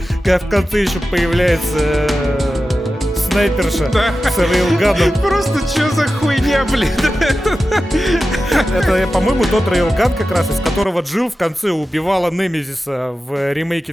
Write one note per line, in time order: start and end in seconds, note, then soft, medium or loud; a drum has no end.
0.10 0.21 E1 medium
0.10 0.18 E3 medium
0.10 kick loud
0.10 closed hi-hat soft
0.25 0.36 E1 loud
0.25 0.33 E3 loud
0.25 kick loud
0.25 closed hi-hat medium
0.41 0.52 E1 medium
0.41 0.52 E3 loud
0.41 closed hi-hat soft
0.56 0.67 E2 loud
0.56 0.61 B3 loud
0.56 kick medium
0.56 closed hi-hat medium
0.71 0.82 D1 medium
0.71 0.79 E4 medium
0.71 closed hi-hat soft
0.87 0.98 E1 loud
0.87 0.91 E3 medium
0.87 snare loud
0.87 closed hi-hat medium
1.02 1.13 E1 medium
1.02 1.10 E4 loud
1.02 snare soft
1.02 closed hi-hat soft
1.17 1.28 E1 medium
1.17 1.25 E3 medium
1.17 snare medium
1.17 closed hi-hat medium
1.33 1.43 E1 medium
1.33 1.40 E3 medium
1.33 closed hi-hat soft
1.33 mid tom medium
1.48 1.59 A1 loud
1.48 2.36 A2 loud
1.48 1.62 A3 medium
1.48 2.36 A3 medium
1.48 2.36 B3 medium
1.48 2.36 C#4 medium
1.48 2.36 E4 loud
1.48 2.05 A4 loud
1.48 6.34 B4 medium
1.48 6.34 E5 medium
1.48 8.79 C#6 loud
1.48 kick loud
1.48 closed hi-hat medium
1.48 crash loud
1.48 shaker soft
1.63 1.74 A1 medium
1.63 1.76 B3 medium
1.63 snare soft
1.63 closed hi-hat soft
1.78 1.89 A1 loud
1.78 1.93 C#4 loud
1.78 open hi-hat medium
1.78 shaker medium
1.94 2.05 A1 medium
1.94 2.07 E4 medium
1.94 closed hi-hat soft
1.94 shaker soft
2.09 2.20 A1 loud
2.09 2.22 A3 loud
2.09 2.41 A4 medium
2.09 snare loud
2.09 clap loud
2.09 closed hi-hat loud
2.09 shaker soft
2.24 2.35 A1 medium
2.24 2.37 B3 medium
2.24 closed hi-hat soft
2.40 2.51 A1 medium
2.40 3.59 A2 medium
2.40 3.59 A3 medium
2.40 3.59 B3 medium
2.40 2.53 C#4 loud
2.40 3.59 C#4 medium
2.40 3.59 E4 medium
2.40 2.54 G#4 medium
2.40 kick medium
2.40 open hi-hat medium
2.40 shaker medium
2.55 2.66 A1 medium
2.55 2.63 E4 medium
2.55 closed hi-hat soft
2.55 shaker soft
2.70 2.81 A1 loud
2.70 2.85 A3 medium
2.70 3.28 A4 loud
2.70 kick loud
2.70 closed hi-hat loud
2.70 shaker soft
2.86 2.96 A2 medium
2.86 2.99 B3 medium
2.86 closed hi-hat soft
3.01 3.12 A1 loud
3.01 3.15 C#4 loud
3.01 open hi-hat medium
3.01 shaker medium
3.16 3.27 A1 medium
3.16 3.29 E4 medium
3.16 closed hi-hat soft
3.16 shaker soft
3.32 3.42 A1 loud
3.32 3.45 A3 loud
3.32 3.92 B4 loud
3.32 snare loud
3.32 clap loud
3.32 closed hi-hat medium
3.32 shaker soft
3.47 3.58 A1 medium
3.47 3.60 B3 medium
3.47 closed hi-hat soft
3.62 3.73 A1 loud
3.62 3.89 A2 medium
3.62 3.89 A3 medium
3.62 3.89 B3 medium
3.62 3.75 C#4 loud
3.62 3.89 C#4 medium
3.62 3.89 A4 medium
3.62 open hi-hat medium
3.62 shaker medium
3.77 3.88 A1 medium
3.77 3.85 E4 medium
3.77 closed hi-hat soft
3.77 shaker soft
3.93 4.04 A1 loud
3.93 4.81 A2 loud
3.93 4.07 A3 medium
3.93 4.81 A3 medium
3.93 4.81 B3 medium
3.93 4.81 C#4 medium
3.93 4.81 E4 loud
3.93 4.87 B4 loud
3.93 6.35 G#5 medium
3.93 kick loud
3.93 closed hi-hat medium
3.93 shaker soft
4.08 4.19 A1 medium
4.08 4.21 B3 medium
4.08 closed hi-hat soft
4.23 4.34 A1 loud
4.23 4.38 C#4 loud
4.23 open hi-hat medium
4.23 shaker medium
4.39 4.49 A1 medium
4.39 4.52 E4 medium
4.39 closed hi-hat soft
4.39 shaker soft
4.54 4.65 A1 loud
4.54 4.67 A3 loud
4.54 snare loud
4.54 clap medium
4.54 closed hi-hat medium
4.54 shaker soft
4.69 4.80 A2 medium
4.69 4.82 B3 medium
4.69 closed hi-hat soft
4.85 4.95 A1 medium
4.85 6.03 A2 medium
4.85 6.03 A3 medium
4.85 6.03 B3 medium
4.85 6.03 C#4 medium
4.85 4.98 C#4 loud
4.85 6.03 E4 medium
4.85 5.13 E5 loud
4.85 open hi-hat medium
4.85 shaker medium
5.00 5.11 A1 medium
5.00 5.08 E4 medium
5.00 kick loud
5.00 closed hi-hat soft
5.00 shaker soft
5.15 5.26 A1 loud
5.15 5.30 A3 medium
5.15 6.03 C#5 loud
5.15 kick loud
5.15 closed hi-hat medium
5.15 shaker soft
5.31 5.41 A1 medium
5.31 5.44 B3 medium
5.31 closed hi-hat soft
5.46 5.57 A2 loud
5.46 5.60 C#4 loud
5.46 open hi-hat medium
5.46 shaker medium
5.61 5.72 E1 medium
5.61 5.74 E4 medium
5.61 closed hi-hat soft
5.61 shaker soft
5.76 5.87 A2 loud
5.76 5.89 A3 loud
5.76 snare loud
5.76 clap loud
5.76 closed hi-hat loud
5.76 shaker soft
5.92 6.03 A2 medium
5.92 6.05 B3 medium
5.92 closed hi-hat soft
6.07 6.18 A2 medium
6.07 6.34 A3 medium
6.07 6.34 B3 medium
6.07 6.20 C#4 loud
6.07 6.34 C#4 medium
6.07 6.34 A4 medium
6.07 open hi-hat medium
6.07 shaker medium
6.22 6.33 A2 medium
6.22 6.30 E4 medium
6.22 closed hi-hat soft
6.22 shaker soft
6.38 6.48 F#1 loud
6.38 6.52 F#3 medium
6.38 7.26 F#3 loud
6.38 10.85 A3 medium
6.38 7.26 A3 medium
6.38 7.26 C#4 medium
6.38 7.26 F#4 loud
6.38 6.98 A4 loud
6.38 10.85 C#5 medium
6.38 10.85 F#5 medium
6.38 kick loud
6.38 closed hi-hat loud
6.38 shaker soft
6.53 6.64 F#1 medium
6.53 6.66 A3 medium
6.53 snare soft
6.53 closed hi-hat soft
6.68 6.79 F#1 loud
6.68 6.83 C#4 loud
6.68 open hi-hat medium
6.68 shaker medium
6.84 6.94 F#1 medium
6.84 6.97 F#4 medium
6.84 closed hi-hat soft
6.84 shaker soft
6.99 7.10 F#1 loud
6.99 7.12 F#3 loud
6.99 7.21 A4 loud
6.99 snare loud
6.99 clap medium
6.99 closed hi-hat medium
6.99 shaker soft
7.14 7.25 F#1 medium
7.14 7.27 A3 medium
7.14 closed hi-hat soft
7.22 7.30 A4 medium
7.29 7.40 F#1 loud
7.29 8.48 F#3 medium
7.29 8.48 A3 medium
7.29 7.42 C#4 loud
7.29 8.48 C#4 medium
7.29 8.48 F#4 loud
7.29 7.43 G#4 medium
7.29 kick medium
7.29 open hi-hat medium
7.29 shaker medium
7.45 7.56 F#1 medium
7.45 7.53 F#4 medium
7.45 closed hi-hat soft
7.45 shaker soft
7.60 7.71 F#1 loud
7.60 7.75 F#3 medium
7.60 8.17 A4 loud
7.60 kick loud
7.60 closed hi-hat medium
7.60 shaker soft
7.75 7.86 F#2 medium
7.75 7.88 A3 medium
7.75 closed hi-hat soft
7.91 8.02 F#1 medium
7.91 8.05 C#4 loud
7.91 open hi-hat medium
7.91 shaker medium
8.06 8.17 F#1 medium
8.06 8.19 F#4 medium
8.06 closed hi-hat soft
8.06 shaker soft
8.21 8.32 F#1 loud
8.21 8.34 F#3 loud
8.21 8.79 B4 loud
8.21 snare loud
8.21 clap loud
8.21 closed hi-hat loud
8.21 shaker soft
8.37 8.47 F#1 medium
8.37 8.50 A3 medium
8.37 closed hi-hat soft
8.52 8.63 F#1 medium
8.52 8.79 F#3 medium
8.52 8.79 A3 medium
8.52 8.65 C#4 loud
8.52 8.79 C#4 medium
8.52 8.79 A4 medium
8.52 open hi-hat medium
8.52 shaker medium
8.67 8.78 F#1 medium
8.67 8.75 F#4 medium
8.67 closed hi-hat soft
8.67 shaker soft
8.83 8.93 F#1 loud
8.83 8.97 F#3 medium
8.83 9.71 F#3 loud
8.83 9.71 A3 medium
8.83 9.71 C#4 medium
8.83 9.71 F#4 loud
8.83 9.77 B4 loud
8.83 10.85 B5 loud
8.83 kick loud
8.83 closed hi-hat medium
8.83 shaker soft
8.98 9.09 F#1 medium
8.98 9.11 A3 medium
8.98 closed hi-hat soft
9.13 9.24 F#1 medium
9.13 9.28 C#4 loud
9.13 open hi-hat medium
9.13 shaker medium
9.28 9.39 F#1 medium
9.28 9.41 F#4 medium
9.28 closed hi-hat soft
9.28 shaker soft
9.44 9.55 F#1 loud
9.44 9.57 F#3 loud
9.44 snare loud
9.44 clap medium
9.44 closed hi-hat medium
9.44 shaker soft
9.59 9.70 F#2 medium
9.59 9.72 A3 medium
9.59 closed hi-hat soft
9.74 9.85 F#1 loud
9.74 10.85 F#3 medium
9.74 10.85 A3 medium
9.74 10.85 C#4 medium
9.74 9.87 C#4 loud
9.74 10.85 F#4 medium
9.74 10.03 E5 loud
9.74 open hi-hat medium
9.74 shaker medium
9.90 10.01 F#1 medium
9.90 9.98 F#4 medium
9.90 kick loud
9.90 closed hi-hat soft
9.90 shaker soft
10.05 10.16 F#1 loud
10.05 10.20 F#3 medium
10.05 10.85 C#5 loud
10.05 kick loud
10.05 closed hi-hat medium
10.05 shaker soft
10.20 10.31 F#2 medium
10.20 10.33 A3 medium
10.20 closed hi-hat soft
10.36 10.46 F#2 loud
10.36 10.50 C#4 loud
10.36 open hi-hat medium
10.36 shaker medium
10.51 10.62 F#1 medium
10.51 10.64 F#4 medium
10.51 closed hi-hat soft
10.51 shaker soft
10.66 10.77 F#1 loud
10.66 10.79 F#3 loud
10.66 snare loud
10.66 clap medium
10.66 closed hi-hat medium
10.66 shaker soft
10.81 10.85 F#1 medium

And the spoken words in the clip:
когда в конце еще появляется э, снайперша Да. с рейлганом. Просто что за хуйня, блин? Это, по-моему, тот рейлган как раз, из которого Джилл в конце убивала Немезиса в ремейке